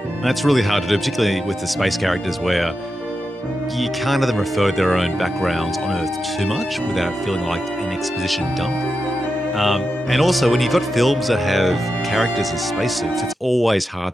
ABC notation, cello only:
X:1
M:4/4
L:1/8
Q:1/4=72
K:Cdor
V:1 name="Cello"
F2 C2 D2 F2 | E G A G F2 E2 | G D3 E F E C | [K:Ablyd] F2 E A G2 F E |]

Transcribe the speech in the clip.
And that's really hard to do, particularly with the space characters where you can't have them refer to their own backgrounds on Earth too much without feeling like an exposition dump. Um, and also, when you've got films that have characters in spacesuits, it's always hard